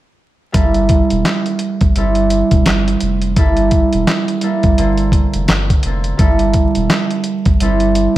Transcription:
0.52 G1 G3 A#3 E4 A4, kick, closed hi-hat
0.74 closed hi-hat
0.89 kick, closed hi-hat
1.10 E1, closed hi-hat
1.25 snare, clap, closed hi-hat
1.46 closed hi-hat
1.59 closed hi-hat
1.81 G1, kick, closed hi-hat
1.96 G1 G3 C4 E4 A4, closed hi-hat
2.15 closed hi-hat
2.30 closed hi-hat
2.51 E1, kick, closed hi-hat
2.66 G1, snare, clap, closed hi-hat
2.88 closed hi-hat
3.00 F1, closed hi-hat
3.22 closed hi-hat
3.36 G1 G3 A#3 E4 A4, kick, closed hi-hat
3.57 closed hi-hat
3.71 kick, closed hi-hat
3.93 E1, closed hi-hat
4.07 snare, clap, closed hi-hat
4.28 closed hi-hat
4.41 G3 A#3 E4 A4, closed hi-hat
4.63 G1, kick, closed hi-hat
4.78 G1 D3 A#3 C4 A4, closed hi-hat
4.98 closed hi-hat
5.12 kick, closed hi-hat
5.34 F1, closed hi-hat
5.48 G1, snare, clap, closed hi-hat
5.70 kick, closed hi-hat
5.83 F1 D3 A#3 C4 A4, closed hi-hat
6.04 closed hi-hat
6.17 G1 G3 A#3 E4 A4, kick, closed hi-hat
6.39 closed hi-hat
6.53 kick, closed hi-hat
6.75 E1, closed hi-hat
6.90 snare, clap, closed hi-hat
7.11 closed hi-hat
7.24 closed hi-hat
7.46 G1, kick, closed hi-hat
7.60 G1 G3 C4 E4 A4, closed hi-hat
7.80 closed hi-hat
7.95 closed hi-hat

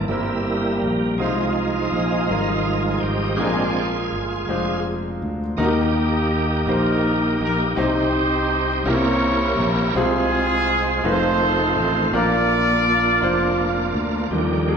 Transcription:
Already playing: C3 G3 C4 E4 A#4 D#5 G5
0.08 G1 G3 A#3 C4 E4 A#4
0.82 A#1
1.18 C2 C3 F3 G3 G#3 D#4 F4 C5
1.25 G#3
1.92 A#1 G#3 F4
2.29 G#1 G3 D#4 F4 A#4
2.35 G#3
2.94 G#4
3.00 G#1 G4
3.35 A#1 G#3 C4 D4 F4 G#4
3.40 A#2 F4 A#4
4.12 G1
4.48 F1 G#3 D4 F4 C5
5.22 D2
5.57 D#2 D#3 A#3 D#4 F#4 A#4
5.61 A#3 G4
5.65 G4
6.67 A#1 D#4 G4 A#4 C5
7.41 A#1 A#4
7.75 C2 C3 C4 D#4 G4 C5
8.85 C2 C3 A#3 C#4 E4 G4 A#4 C#5
8.94 C4
9.59 A#1
9.95 C2 C3 G#3 C4 F4 G#4
9.99 F4 G#4
11.04 F1 D#3 F3 A3 C4 D#4 F4 B4 C5
11.08 D#4 A4
11.12 C5
11.77 A1 C5
12.12 A#1 A#2 A#3 C4 D4 F4 A#4 D5
12.19 D4
13.21 F1 D4 F4 C5
13.94 D2
14.30 D#2 D3 D#3 F3 G3 A#3 D4 G4
14.69 G#4

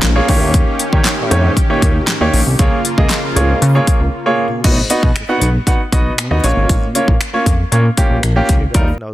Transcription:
Already playing: G#3 A#3 C#4
0.02 A#1, snare, clap, closed hi-hat
0.15 A#3 F4 G#4 C#5
0.28 D#2 D#3 A#3 D#4 G4 C#5, kick, open hi-hat
0.54 kick, closed hi-hat
0.79 closed hi-hat
0.93 D#3 A#3 D#4 G4 C#5, kick
1.04 snare, clap, closed hi-hat
1.31 F2 A#3 D#4 G4 C#5, closed hi-hat
1.57 kick, closed hi-hat
1.70 A#3 D#4 G4 C#5
1.82 D#2, kick, closed hi-hat
2.07 snare, clap, closed hi-hat
2.21 D#2 A#3 D#4 G4 C#5
2.34 A#1, open hi-hat
2.47 C2
2.59 C#2 C#3 A#3 F4 G#4 C#5, kick, closed hi-hat
2.85 closed hi-hat
2.98 C#2 A#3 F4 G#4 D#5, kick
3.09 snare, clap, closed hi-hat
3.36 C#2 A#3 F4 G#4 C#5, closed hi-hat
3.62 C#3, closed hi-hat
3.75 A#3 F4 G#4 C#5
3.87 kick, closed hi-hat
4.00 C#2
4.26 A#3 F4 G#4 C#5
4.64 B1 B3 D#4 F#4 D#5, kick, closed hi-hat, crash
4.90 B3 D#4 F#4 D#5, closed hi-hat
5.03 B2, kick
5.16 finger snap, closed hi-hat
5.29 B3 D#4 F#4 F#5
5.41 B1, closed hi-hat
5.67 B3 D#4 F#4 F#5, kick, closed hi-hat
5.92 B1 B3 D#4 F#4 D#5, kick, closed hi-hat
6.18 finger snap, closed hi-hat
6.31 D#2 B3 D#4 F#4 D#5
6.44 A#1 A#3 C#4 F4 C#5, closed hi-hat
6.57 G#1
6.69 A#1, kick, closed hi-hat
6.95 A#3 C#4 F4 C#5, closed hi-hat
7.08 A#1, kick
7.21 finger snap, closed hi-hat
7.33 A#3 C#4 F4 C#5
7.46 F2, kick, closed hi-hat
7.72 A#2 A#3 C#4 F4 C#5, closed hi-hat
7.97 A#3 C#4 F4 G4, kick, closed hi-hat
8.11 A#1
8.23 A#1, finger snap, closed hi-hat
8.36 A#3 C#4 F4 G4
8.49 C#2, kick, closed hi-hat
8.74 D#2 G3 D#4 F4 A#4, kick, closed hi-hat

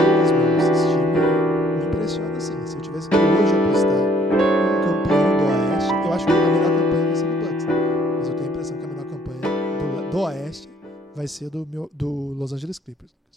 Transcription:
Already playing: E3 C#4 D4 F#4 A4
0.00 G4 B4
0.57 E3 D4 F#4 G4 B4
1.14 E3 D4 F#4 G4 A#4
1.23 B4
3.11 G3 D4 E4 A4 B4
3.72 G3 D4 E4 A4 B4
4.30 G3 D4 E4 A4 C5
4.39 C#5
5.09 G3 D4 E4 A4 D5
5.49 E5
5.71 G5
5.89 B5
6.27 E3 D4 F#4 G4 B4
7.68 E3 D4 F#4 G4 B4
9.43 G3 D4 E4 A4 B4
10.82 G3 D4 E4 A4 B4

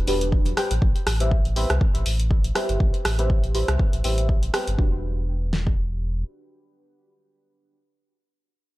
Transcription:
0.07 E1 D4 F#4 G4 B4, open hi-hat, muted conga
0.21 closed hi-hat
0.32 kick
0.45 closed hi-hat, muted conga
0.57 G4 B4 C5 G5, cross-stick, open hi-hat
0.71 A1, closed hi-hat, muted conga
0.82 A1, kick
0.96 closed hi-hat
1.07 A1, cross-stick, open hi-hat
1.20 G4 B4 C5 E5, closed hi-hat
1.31 kick
1.45 closed hi-hat
1.56 G4 B4 C5 E5, open hi-hat
1.70 C2, cross-stick, closed hi-hat
1.81 kick
1.95 A1, closed hi-hat
2.06 A1, open hi-hat
2.20 closed hi-hat
2.31 kick
2.44 closed hi-hat
2.55 G4 B4 C5 E5, cross-stick, open hi-hat
2.69 G1, closed hi-hat
2.80 A1, kick
2.94 closed hi-hat
3.05 A1, cross-stick, open hi-hat
3.18 G4 B4 C5 E5, closed hi-hat
3.30 kick
3.44 closed hi-hat
3.54 G4 B4 C5 E5, open hi-hat
3.68 C2, cross-stick, closed hi-hat
3.79 kick
3.93 A1, closed hi-hat
4.04 A1 G4 B4 C5 E5, open hi-hat
4.18 closed hi-hat
4.29 kick
4.43 closed hi-hat
4.53 G4 B4 C5 G5, cross-stick, open hi-hat
4.67 G1, closed hi-hat
4.77 E1 D4 F#4 G4 B4, kick
5.53 snare
5.67 kick

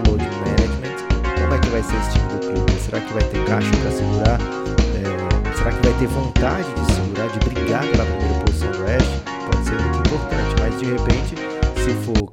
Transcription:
0.05 D#2, kick, closed hi-hat
0.19 C#4 F4 F#4 G#4, closed hi-hat
0.26 A#4
0.32 closed hi-hat
0.45 D#2, closed hi-hat
0.58 C#2, kick, snare, tambourine
0.72 closed hi-hat
0.84 C#4 F4 F#4 A#4, closed hi-hat
0.98 closed hi-hat
1.10 A#1, kick, closed hi-hat
1.23 C#4 F4 F#4 C5, closed hi-hat
1.37 D#2, closed hi-hat
1.51 closed hi-hat
1.63 A#1, kick, snare, tambourine
1.77 closed hi-hat
1.89 G#1 C4 D#4 F#4 A#4, open hi-hat
2.03 closed hi-hat
2.15 kick, closed hi-hat
2.29 closed hi-hat
2.42 closed hi-hat
2.56 G#1, closed hi-hat
2.68 G#1, kick, snare, tambourine
2.82 closed hi-hat
2.94 C4 D#4 F#4 C5, closed hi-hat
3.08 closed hi-hat
3.20 kick, closed hi-hat
3.34 G#1 C4 D#4 F#4 A#4, closed hi-hat
3.47 G#2, closed hi-hat
3.60 C4 D#4 F#4 G#4, closed hi-hat
3.73 C2, kick, snare, tambourine
3.87 closed hi-hat
3.99 G1, open hi-hat
4.13 closed hi-hat
4.25 G#1, kick, closed hi-hat
4.39 C4 D#4 F#4 A#4, closed hi-hat
4.52 closed hi-hat
4.66 G#1, closed hi-hat
4.78 A#1, kick, snare, tambourine
4.93 closed hi-hat
5.04 C4 D#4 F#4 G#4, closed hi-hat
5.18 closed hi-hat
5.31 G#1, kick, closed hi-hat
5.44 C4 D#4 F#4 A4, closed hi-hat
5.52 A#4
5.57 F#1, closed hi-hat
5.71 closed hi-hat
5.83 A#1, kick, snare, tambourine
5.97 closed hi-hat
6.09 D2, open hi-hat
6.23 closed hi-hat
6.36 D#2 C#4 F4 F#4 A#4, kick, closed hi-hat
6.50 closed hi-hat
6.62 closed hi-hat
6.76 D#2, closed hi-hat
6.89 F#2, kick, snare, tambourine
7.03 closed hi-hat
7.14 C#4 F4 F#4 C5, closed hi-hat
7.29 closed hi-hat
7.41 kick, closed hi-hat
7.55 D#2 C#4 F4 F#4 A#4, closed hi-hat
7.68 D#3, closed hi-hat
7.81 C#4 F4 F#4 A#4, closed hi-hat
7.94 D#2, kick, snare, tambourine
8.08 closed hi-hat
8.20 D2, open hi-hat
8.34 closed hi-hat
8.47 D#2, kick, closed hi-hat
8.61 C#4 F4 F#4 A#4, closed hi-hat
8.73 closed hi-hat
8.87 D#2, closed hi-hat
9.00 C#2, kick, snare, tambourine
9.14 closed hi-hat
9.26 C#4 F4 F#4 A#4, closed hi-hat
9.40 closed hi-hat
9.52 A#1, kick, closed hi-hat
9.66 C#4 F4 F#4 A4, closed hi-hat
9.73 A#4
9.79 D#2, closed hi-hat
9.93 closed hi-hat
10.05 A#1, kick, snare, tambourine
10.19 closed hi-hat
10.31 G#1 C4 D#4 F#4 A4, open hi-hat
10.38 A#4
10.45 closed hi-hat
10.57 kick, closed hi-hat
10.71 closed hi-hat
10.84 closed hi-hat
10.97 G#1, closed hi-hat
11.10 G#1, kick, snare, tambourine
11.24 closed hi-hat
11.35 C4 D#4 F#4 A#4, closed hi-hat
11.50 closed hi-hat
11.63 kick, closed hi-hat
11.76 G#1 C4 D#4 F#4 C5, closed hi-hat
11.89 G#2, closed hi-hat
12.03 closed hi-hat
12.15 G#1 D#5 G#5, kick, snare, tambourine

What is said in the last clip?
load management, como é que vai ser esse time do Clippers? Será que vai ter caixa para segurar? É, será que vai ter vontade de segurar, de brigar pela primeira posição do Oeste? Pode ser muito importante, mas de repente, se for